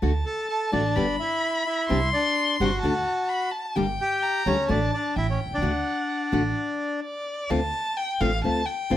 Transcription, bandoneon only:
0.26 0.47 A4 medium
0.26 0.47 A5 medium
0.48 0.71 A4 medium
0.48 0.70 A5 medium
0.72 1.17 D4 medium
0.72 1.16 D5 medium
1.20 1.64 E4 medium
1.20 1.63 E5 medium
1.66 2.10 E4 medium
1.66 2.09 E5 medium
2.13 2.57 D4 medium
2.13 2.56 D5 medium
2.61 3.50 F#4 medium
2.61 3.49 F#5 medium
4.00 4.43 G4 medium
4.00 4.48 G5 medium
4.46 4.68 C#4 medium
4.46 4.70 C#5 medium
4.70 4.91 D4 medium
4.70 4.91 D5 medium
4.94 5.15 D4 medium
4.94 5.15 D5 medium
5.17 5.27 E4 medium
5.17 5.27 E5 medium
5.30 5.40 C#4 medium
5.30 5.40 C#5 medium
5.54 7.00 D4 medium
5.54 7.00 D5 medium

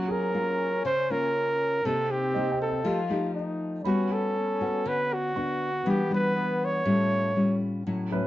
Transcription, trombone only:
0.00 1.79 C#4 medium
1.84 2.80 C4 medium
2.84 3.31 F4 loud
3.34 3.86 D#4 medium
3.84 5.58 C#4 medium
5.86 6.32 B3 loud
6.35 6.87 B3 medium
6.86 7.61 A3 medium

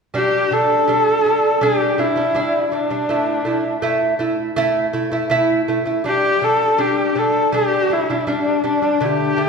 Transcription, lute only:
0.14 0.44 G3 medium
0.14 0.45 D4 medium
0.51 0.81 G3 medium
0.51 0.82 D4 medium
0.88 1.18 G3 medium
0.88 1.19 D4 medium
1.25 1.55 G3 medium
1.25 1.55 D4 medium
1.61 1.91 G3 medium
1.61 1.92 D4 loud
1.98 2.14 G3 medium
1.98 2.14 D4 medium
2.16 2.32 G3 medium
2.16 2.32 D4 medium
2.34 2.65 G3 medium
2.34 2.66 D4 medium
2.72 2.87 G3 medium
2.72 2.88 D4 medium
2.90 3.06 G3 medium
2.90 3.06 D4 medium
3.09 3.39 A3 medium
3.09 3.40 E4 medium
3.45 3.75 A3 medium
3.45 3.76 E4 medium
3.82 4.13 A3 loud
3.82 4.13 E4 loud
4.19 4.50 A3 medium
4.19 4.50 E4 medium
4.56 4.87 A3 loud
4.56 4.87 E4 loud
4.93 5.09 A3 medium
4.93 5.09 E4 medium
5.12 5.27 A3 medium
5.12 5.28 E4 medium
5.30 5.60 A3 medium
5.30 5.61 E4 loud
5.68 5.83 A3 medium
5.68 5.84 E4 medium
5.85 6.01 A3 medium
5.85 6.02 E4 medium
6.04 6.34 G3 medium
6.04 6.35 D4 medium
6.41 6.72 G3 medium
6.41 6.72 D4 medium
6.78 7.08 G3 medium
6.78 7.09 D4 medium
7.15 7.45 G3 medium
7.15 7.46 D4 medium
7.52 7.83 G3 medium
7.52 7.83 D4 loud
7.90 8.05 G3 medium
7.90 8.05 D4 medium
8.10 8.24 G3 medium
8.10 8.25 D4 medium
8.27 8.57 G3 medium
8.27 8.57 D4 medium
8.64 8.79 G3 medium
8.64 8.79 D4 medium
8.82 8.97 G3 medium
8.82 8.98 D4 medium
9.01 9.31 D3 medium
9.01 9.31 A3 medium
9.36 9.48 D3 medium
9.36 9.48 A3 medium

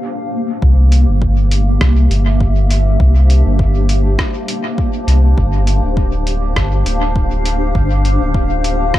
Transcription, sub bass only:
0.62 1.05 C2 loud
1.08 1.78 G1 medium
1.81 2.08 C2 medium
2.10 2.97 G1 loud
3.00 3.43 C2 loud
3.46 4.16 G1 medium
5.07 5.34 C2 medium
5.37 5.80 G1 loud
5.83 6.53 D1 medium
6.56 6.83 G1 medium
6.85 7.72 D1 loud
7.75 8.18 G1 loud
8.21 8.91 D1 medium

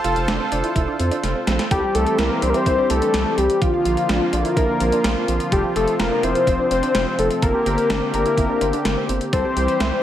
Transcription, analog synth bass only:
0.05 0.15 F1 loud
0.16 0.27 F1 loud
0.28 0.39 F1 loud
0.52 0.63 F1 loud
0.76 0.86 F1 loud
1.00 1.10 F2 medium
1.24 1.34 F1 medium
1.47 1.58 A#1 medium
1.71 1.82 C2 loud
1.95 2.06 C2 loud
2.19 2.29 C2 loud
2.43 2.53 C2 loud
2.66 2.77 C2 loud
2.90 3.01 C2 loud
3.14 3.25 C2 medium
3.38 3.48 C2 loud
3.62 3.72 A#1 loud
3.86 3.96 A#1 loud
4.09 4.20 A#1 loud
4.33 4.44 A#1 loud
4.57 4.67 A#1 loud
4.81 4.91 A#1 loud
5.05 5.15 A#1 loud
5.28 5.39 A#1 loud
5.52 5.63 F1 loud
5.76 5.87 F1 loud
6.00 6.10 F1 loud
6.23 6.34 F1 medium
6.47 6.58 F1 loud
6.71 6.82 F1 loud
6.95 7.06 F1 medium
7.19 7.29 F1 loud
7.43 7.53 G1 loud
7.66 7.77 G1 loud
7.90 8.01 G1 loud
8.14 8.25 G1 loud
8.37 8.48 G1 loud
8.61 8.72 G1 medium
8.85 8.96 G1 medium
9.09 9.20 G1 medium
9.33 9.44 C2 loud
9.57 9.67 C2 loud
9.80 9.91 C2 loud

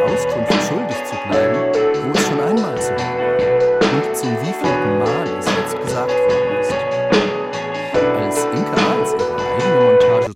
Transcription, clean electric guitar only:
0.07 0.47 B3 medium
0.07 0.48 D4 medium
0.07 0.49 G#4 medium
0.07 0.50 C#5 medium
0.48 0.90 E3 medium
0.48 0.89 B3 medium
0.48 0.90 D4 medium
0.48 0.91 G#4 medium
0.90 1.11 B3 medium
0.90 1.12 D4 medium
0.90 1.11 G#4 medium
0.90 1.09 C#5 medium
1.11 1.31 D4 soft
1.11 1.33 G#4 soft
1.11 1.32 C#5 soft
1.31 1.73 B2 medium
1.31 1.72 E3 medium
1.31 1.73 A3 medium
1.31 1.74 D4 medium
1.31 1.74 F#4 medium
1.73 2.14 E3 medium
1.73 2.15 A3 medium
1.73 2.15 D4 medium
1.73 2.16 F#4 medium
2.15 2.77 B2 medium
2.15 2.77 E3 medium
2.15 2.77 A3 medium
2.15 2.77 D4 medium
2.15 2.76 F#4 medium
2.77 2.97 A3 soft
2.77 2.98 D4 soft
2.77 2.98 F#4 soft
2.96 3.18 E3 medium
2.96 3.19 A3 medium
2.96 3.19 D4 medium
2.96 3.17 F#4 medium
3.18 3.39 A3 soft
3.18 3.40 D4 soft
3.18 3.39 F#4 medium
3.39 3.81 E3 medium
3.39 3.81 A3 medium
3.39 3.82 D4 medium
3.39 3.82 F#4 medium
3.83 4.23 B2 medium
3.83 4.22 E3 medium
3.83 4.23 A3 medium
3.83 4.24 D4 medium
3.83 4.24 F#4 medium
4.23 4.43 E3 medium
4.23 4.43 A3 medium
4.23 4.44 D4 medium
4.23 4.43 F#4 medium
4.45 4.65 A3 soft
4.45 4.64 D4 soft
4.45 4.64 F#4 soft
4.64 5.05 E3 medium
4.64 5.03 B3 medium
4.64 5.05 D4 medium
4.64 5.06 G#4 medium
4.64 5.06 C#5 medium
5.05 5.45 B3 medium
5.05 5.45 D4 medium
5.05 5.46 C#5 medium
5.46 6.08 E3 medium
5.46 6.08 B3 medium
5.46 6.08 D4 medium
5.46 6.07 C#5 medium
6.08 6.29 D4 soft
6.08 6.29 G#4 soft
6.08 6.29 C#5 soft
6.28 6.49 B3 soft
6.28 6.50 D4 medium
6.28 6.49 G#4 medium
6.28 6.47 C#5 medium
6.48 6.69 D4 soft
6.48 6.70 G#4 soft
6.48 6.70 C#5 soft
6.68 7.09 B3 medium
6.68 7.10 D4 medium
6.68 7.10 G#4 medium
6.68 7.11 C#5 medium
7.10 7.52 E3 medium
7.10 7.50 B3 medium
7.10 7.51 D4 medium
7.10 7.52 G#4 medium
7.10 7.53 C#5 medium
7.52 7.73 B3 soft
7.52 7.73 D4 medium
7.52 7.72 G#4 medium
7.52 7.71 C#5 medium
7.72 7.94 D4 soft
7.72 7.94 G#4 soft
7.72 7.93 C#5 soft
7.93 8.35 B2 medium
7.93 8.35 E3 medium
7.93 8.33 A3 medium
7.93 8.34 D4 medium
7.93 8.35 F#4 medium
7.93 8.36 B4 medium
8.34 8.75 A3 medium
8.34 8.75 D4 medium
8.34 8.76 F#4 medium
8.34 8.76 B4 medium
8.76 9.38 B2 medium
8.76 9.39 E3 medium
8.76 9.39 A3 medium
8.76 9.39 D4 medium
8.76 9.37 F#4 medium
8.76 9.37 B4 medium
9.38 9.57 A3 soft
9.38 9.58 D4 soft
9.38 9.59 F#4 soft
9.38 9.59 B4 soft
9.58 9.79 A3 medium
9.58 9.79 D4 soft
9.58 9.78 F#4 medium
9.58 9.77 B4 medium
9.78 9.99 A3 soft
9.78 9.99 D4 soft
9.78 10.01 F#4 soft
9.78 10.00 B4 soft
10.00 10.27 A3 medium
10.00 10.27 D4 medium
10.00 10.27 F#4 medium
10.00 10.27 B4 medium

